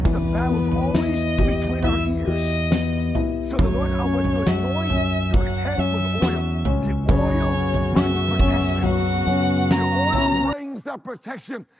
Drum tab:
CC |x---------------|----------------|----------------|
SD |----o-------o---|----o-------o---|----o-------o---|
FT |o--o--o-o-----o-|o--o--o-o-----o-|o--o--o-o-----o-|
BD |o-----o---------|o-------o-------|o-----o---------|